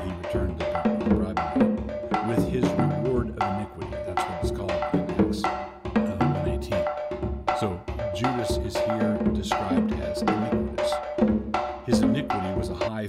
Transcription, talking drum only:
0.85 1.03 A3 medium
1.06 1.12 A3 medium
1.10 1.57 G3 medium
1.56 1.62 C4 medium
1.60 2.13 A3 loud
2.11 2.37 G3 medium
2.37 2.62 F3 medium
2.63 2.70 F3 medium
2.78 3.26 D3 medium
4.94 5.05 F3 medium
5.19 5.97 G3 medium
5.96 6.22 A3 loud
6.20 8.24 D3 medium
9.01 9.20 A3 medium
9.20 9.27 A3 medium
9.26 9.72 G3 medium
9.70 9.78 C4 medium
9.77 10.22 A3 medium
10.22 10.29 A3 medium
10.28 10.51 G3 medium
10.52 11.21 A3 medium
11.21 11.29 A3 medium
11.28 11.94 G3 medium
11.92 12.04 A3 medium
12.03 12.43 C4 medium

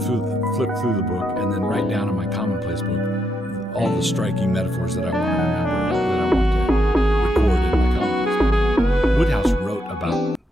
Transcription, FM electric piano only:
0.00 1.68 G#2 medium
0.00 1.68 F#3 medium
0.00 1.75 A#3 medium
0.00 1.21 B3 medium
0.00 1.18 C#4 medium
0.00 1.19 D#4 medium
0.00 1.20 A#4 medium
0.43 0.67 B5 medium
0.69 1.18 F#5 medium
1.21 1.36 F#4 medium
1.21 1.70 D#5 medium
1.36 1.61 D#4 medium
1.36 1.61 B4 medium
1.63 1.72 B3 medium
1.63 1.87 G#4 medium
1.70 3.76 A2 medium
1.70 3.77 G3 medium
1.70 1.80 B3 medium
1.74 3.78 D4 medium
1.74 3.79 E4 medium
1.74 3.80 B4 medium
1.79 3.81 C4 medium
3.79 5.85 B2 medium
3.79 5.86 F#3 medium
3.79 5.86 C#4 medium
3.83 5.88 E3 medium
3.83 5.87 B3 medium
3.83 5.88 A4 medium
5.13 5.27 A5 medium
5.28 5.38 G#5 medium
5.39 5.87 F#5 medium
5.88 7.94 F#3 medium
5.88 7.95 B3 medium
5.88 7.95 C#4 medium
5.93 7.96 D#4 medium
5.93 7.97 A#4 medium
7.96 10.02 F#3 medium
7.96 10.03 B3 medium
7.96 10.04 C#4 medium
8.01 10.05 D#4 medium
8.01 10.06 B4 medium
10.05 10.35 E3 medium
10.05 10.35 B3 medium
10.05 10.35 C4 medium
10.10 10.35 D4 medium
10.10 10.35 G4 medium

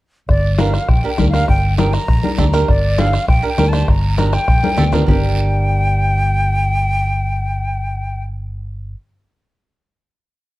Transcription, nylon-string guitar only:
0.58 0.74 D4 medium
0.58 0.75 G4 medium
0.58 0.75 A#4 medium
1.03 1.09 D4 medium
1.03 1.09 G4 soft
1.03 1.09 A#4 medium
1.18 1.24 D4 medium
1.18 1.24 G4 medium
1.18 1.24 A#4 medium
1.33 1.49 D4 medium
1.33 1.49 G4 medium
1.33 1.50 A#4 medium
1.77 1.94 D4 medium
1.77 1.94 G4 medium
1.77 1.94 A#4 medium
2.23 2.28 D4 medium
2.23 2.29 G4 soft
2.23 2.29 A#4 medium
2.38 2.43 D4 medium
2.38 2.44 G4 medium
2.38 2.44 A4 medium
2.53 2.69 D4 medium
2.53 2.69 G4 medium
2.53 2.69 A#4 medium
2.98 3.14 D4 medium
2.98 3.14 G4 medium
2.98 3.14 A4 medium
3.43 3.48 D4 medium
3.43 3.48 G4 medium
3.43 3.49 A#4 medium
3.58 3.63 D4 medium
3.58 3.64 G4 medium
3.58 3.64 A#4 medium
3.72 3.89 D4 medium
3.72 3.89 G4 medium
3.72 3.89 C5 medium
4.17 4.34 D4 medium
4.17 4.34 G4 medium
4.17 4.34 A#4 medium
4.63 4.69 D4 soft
4.63 4.69 G4 medium
4.63 4.69 A#4 medium
4.76 4.83 D4 medium
4.76 4.83 G4 medium
4.76 4.83 A4 medium
4.92 5.05 D4 medium
4.92 5.07 G4 medium
4.92 5.08 A#4 medium
5.07 8.93 D4 medium
5.07 8.94 G4 medium
5.07 8.95 A#4 medium

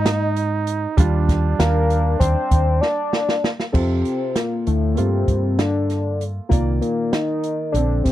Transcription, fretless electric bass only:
0.00 0.85 G#2 loud
0.98 1.53 D#2 loud
1.59 2.14 D#2 medium
2.20 2.34 D#2 medium
2.51 2.79 D#2 medium
3.74 4.02 F2 medium
4.67 4.94 D2 medium
4.98 5.25 G2 medium
5.28 6.39 G2 medium
6.51 6.79 C2 medium
7.74 8.02 A#1 medium
8.06 8.12 A#1 medium

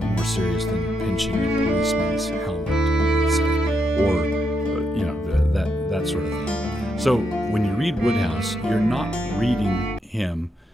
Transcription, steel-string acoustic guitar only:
0.01 2.67 A2 medium
0.01 0.17 D4 medium
0.17 0.67 E4 medium
0.36 1.33 A3 medium
0.68 0.99 E4 medium
1.00 1.65 E4 medium
1.33 2.32 A3 medium
1.66 1.98 E4 medium
1.99 2.62 E4 medium
2.33 2.99 A3 medium
2.66 5.29 D2 medium
2.66 3.31 D4 medium
3.00 3.97 A3 medium
3.32 3.65 D4 medium
3.66 4.31 D4 medium
3.98 4.98 A3 medium
4.32 4.64 D4 medium
4.65 5.28 D4 medium
4.99 5.28 A3 medium
5.30 7.96 D2 medium
5.65 7.94 A3 medium
6.00 6.31 D4 medium
6.32 6.47 D4 medium
6.47 7.30 F4 soft
6.64 7.97 A2 medium
6.98 7.63 D4 medium
7.31 7.94 F4 medium
7.64 7.94 D4 medium
7.97 9.97 G2 medium
8.30 9.98 A#3 medium
8.64 8.96 F4 medium
8.97 9.13 D4 medium
9.13 9.63 F4 medium
9.29 9.98 D3 medium
9.65 9.98 F4 medium

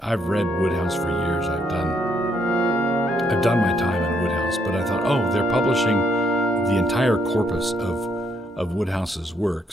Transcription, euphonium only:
0.13 0.47 A#2 medium
0.49 0.84 C3 medium
0.85 1.21 C#3 medium
1.21 1.57 C#3 medium
1.58 1.94 D#3 medium
1.94 2.33 A#2 medium
2.32 2.72 F3 medium
2.71 3.11 C#3 medium
3.10 3.49 C3 medium
3.49 3.93 A#2 medium
3.91 4.34 F2 medium
4.34 4.78 A2 medium
4.79 8.39 A#2 medium

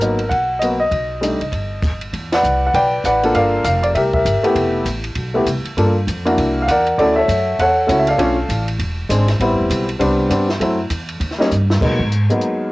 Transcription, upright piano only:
0.00 0.18 F#3 soft
0.00 0.18 A#3 soft
0.00 0.18 B3 soft
0.00 0.18 D#4 medium
0.00 0.31 A#4 medium
0.29 0.58 F#5 medium
0.59 0.78 F#3 soft
0.59 0.79 A#3 soft
0.59 0.64 D#5 medium
0.63 0.79 B3 soft
0.63 0.79 F#4 medium
0.80 1.97 D#5 medium
1.21 1.38 G3 soft
1.21 1.39 A3 soft
1.21 1.39 D4 soft
1.21 1.39 D#4 medium
2.33 2.73 B4 medium
2.33 2.74 D5 medium
2.33 2.65 F#5 medium
2.67 2.73 F#5 medium
2.75 3.05 B4 medium
2.75 3.05 D5 medium
2.75 3.05 G5 loud
3.05 3.33 B4 medium
3.05 3.33 D5 medium
3.05 3.33 F#5 medium
3.23 3.63 A#3 medium
3.23 3.63 D4 medium
3.23 3.63 F4 medium
3.23 3.63 A4 medium
3.35 3.92 A#4 medium
3.35 3.81 D5 medium
3.35 3.63 F5 medium
3.65 3.82 F5 medium
3.83 3.88 D5 medium
3.95 4.14 G4 medium
3.95 4.14 A#4 medium
3.95 4.00 E5 medium
4.14 4.44 G4 medium
4.14 4.54 A#4 soft
4.14 4.42 E5 medium
4.43 4.83 A3 medium
4.43 4.84 B3 medium
4.43 4.84 E4 medium
4.43 4.84 G4 medium
5.34 5.45 A3 medium
5.34 5.45 B3 medium
5.34 5.46 E4 medium
5.34 5.46 G4 medium
5.77 5.93 A#3 medium
5.77 5.94 D4 medium
5.77 5.94 F4 medium
5.77 5.94 A4 medium
6.25 6.65 A#3 medium
6.25 6.65 D4 medium
6.25 6.65 E4 medium
6.25 6.66 F#4 medium
6.62 6.67 F5 medium
6.68 6.97 A#4 medium
6.68 6.97 D5 medium
6.68 6.99 F#5 medium
6.98 7.15 A3 medium
6.98 7.16 C#4 medium
6.98 7.16 E4 medium
6.98 7.55 F#4 medium
6.98 7.16 A4 medium
6.98 7.17 D5 medium
7.16 7.60 A4 medium
7.16 7.60 C#5 medium
7.16 7.59 E5 medium
7.60 8.09 A4 medium
7.60 8.16 C#5 medium
7.60 7.96 F#5 medium
7.87 8.04 A3 medium
7.87 8.05 C#4 medium
7.87 8.05 E4 medium
7.87 8.05 F#4 medium
7.99 8.07 E5 medium
8.09 8.65 A4 medium
8.09 8.65 D5 medium
8.09 8.64 F5 medium
8.18 8.35 A3 medium
8.18 8.35 C#4 medium
8.18 8.35 D4 medium
8.18 8.36 F4 medium
9.09 9.26 G#3 medium
9.09 9.26 C4 medium
9.09 9.26 D4 medium
9.09 9.27 G#4 medium
9.41 9.85 G3 medium
9.41 9.85 B3 medium
9.41 9.85 C4 medium
9.41 9.86 E4 medium
9.99 10.28 G3 medium
9.99 10.28 B3 medium
9.99 10.29 C4 medium
9.99 10.29 D4 medium
10.29 10.46 G3 medium
10.29 10.46 B3 medium
10.29 10.47 C4 medium
10.29 10.47 D4 medium
10.60 10.77 F#3 medium
10.60 10.77 A3 medium
10.60 10.77 C4 medium
10.60 10.77 E4 medium
11.38 11.49 G3 medium
11.38 11.50 A#3 medium
11.38 11.50 C#4 medium
11.38 11.50 D#4 medium
11.81 11.97 F#3 soft
11.81 11.97 G#3 soft
11.81 11.98 A#3 soft
11.81 11.98 B3 soft
11.81 11.98 D#4 medium
12.30 12.69 F#3 soft
12.30 12.69 G#3 soft
12.30 12.69 A#3 soft
12.30 12.70 B3 soft
12.30 12.70 D#4 soft

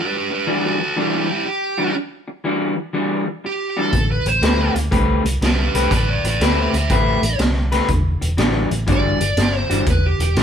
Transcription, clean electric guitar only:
0.30 muted clean electric guitar stroke medium
0.47 0.80 E3 medium
0.47 0.79 G3 medium
0.47 0.79 D4 medium
0.47 0.79 F#4 loud
0.80 muted clean electric guitar stroke soft
0.96 1.29 E3 medium
0.96 1.28 G3 medium
0.96 1.28 D4 medium
0.96 1.27 F#4 medium
1.29 muted clean electric guitar stroke soft
1.45 muted clean electric guitar stroke soft
1.78 1.93 E3 medium
1.78 1.93 G3 medium
1.78 1.94 D4 medium
1.78 1.94 F#4 medium
1.94 muted clean electric guitar stroke soft
2.28 muted clean electric guitar stroke soft
2.44 2.77 E3 medium
2.44 2.76 G3 medium
2.44 2.76 D4 medium
2.44 2.75 F#4 medium
2.76 muted clean electric guitar stroke soft
2.93 3.27 E3 medium
2.93 3.27 G3 medium
2.93 3.27 D4 medium
2.93 3.26 F#4 medium
3.27 muted clean electric guitar stroke soft
3.44 muted clean electric guitar stroke soft
3.77 3.94 E3 medium
3.77 3.93 G3 medium
3.77 3.93 D4 medium
3.77 3.93 F#4 medium
3.93 muted clean electric guitar stroke soft
4.27 muted clean electric guitar stroke soft
4.42 4.75 A3 medium
4.42 4.75 C4 medium
4.42 4.75 G4 medium
4.42 4.74 B4 medium
4.76 muted clean electric guitar stroke soft
4.91 5.25 A3 medium
4.91 5.24 C4 medium
4.91 5.24 G4 medium
4.91 5.24 B4 medium
5.25 muted clean electric guitar stroke soft
5.41 muted clean electric guitar stroke soft
5.75 5.91 A3 medium
5.75 5.92 C4 medium
5.75 5.91 G4 medium
5.75 5.91 B4 medium
5.92 muted clean electric guitar stroke soft
6.25 muted clean electric guitar stroke soft
6.41 6.74 A3 medium
6.41 6.73 C4 medium
6.41 6.73 G4 medium
6.41 6.72 B4 medium
6.74 muted clean electric guitar stroke soft
6.90 7.23 A3 medium
6.90 7.22 C4 medium
6.90 7.22 G4 medium
6.90 7.22 B4 loud
7.23 muted clean electric guitar stroke soft
7.39 muted clean electric guitar stroke soft
7.72 7.88 A3 medium
7.72 7.89 C4 medium
7.72 7.89 G4 medium
7.72 7.89 B4 medium
7.88 muted clean electric guitar stroke soft
8.21 muted clean electric guitar stroke soft
8.37 8.71 E3 medium
8.37 8.70 G3 medium
8.37 8.70 D4 medium
8.37 8.70 F#4 medium
8.71 muted clean electric guitar stroke medium
8.87 9.20 E3 medium
8.87 9.20 G3 medium
8.87 9.20 D4 medium
8.87 9.19 F#4 medium
9.20 muted clean electric guitar stroke soft
9.38 muted clean electric guitar stroke soft
9.70 9.85 E3 medium
9.70 9.86 G3 medium
9.70 9.86 D4 medium
9.70 9.86 F#4 medium
9.86 muted clean electric guitar stroke soft
10.21 muted clean electric guitar stroke soft
10.37 10.42 E3 medium
10.37 10.42 G3 medium
10.37 10.42 D4 medium
10.37 10.42 F#4 medium

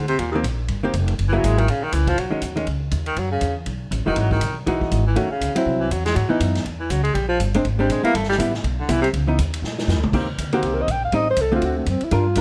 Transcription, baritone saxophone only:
0.08 0.21 C3 loud
0.19 0.31 A#2 medium
0.31 0.38 D#2 medium
1.28 1.39 E3 loud
1.38 1.46 F#3 medium
1.45 1.60 G#3 medium
1.59 1.71 D#3 medium
1.70 1.84 C#3 medium
1.83 1.95 D#3 medium
1.93 2.10 E3 medium
2.08 2.20 F3 loud
2.19 2.58 F#3 medium
3.07 3.21 D#3 medium
3.19 3.31 F#3 medium
3.31 3.55 C#3 medium
4.06 4.20 D#3 medium
4.18 4.31 F#3 medium
4.32 4.54 D#3 medium
5.07 5.19 E3 medium
5.17 5.30 F#3 medium
5.31 5.54 C#3 medium
5.80 5.93 E3 medium
5.91 6.05 F#3 medium
6.05 6.17 G#3 loud
6.15 6.30 F#3 medium
6.29 6.40 E3 medium
6.80 6.92 E3 medium
6.90 7.02 F#3 medium
7.03 7.16 G#3 loud
7.14 7.28 G3 medium
7.29 7.39 F3 loud
7.79 7.93 G3 medium
7.91 8.03 G#3 medium
8.04 8.17 A#3 loud
8.15 8.29 A3 medium
8.29 8.35 G3 loud
8.80 8.92 D3 medium
8.91 9.01 E3 loud
9.02 9.08 C3 loud

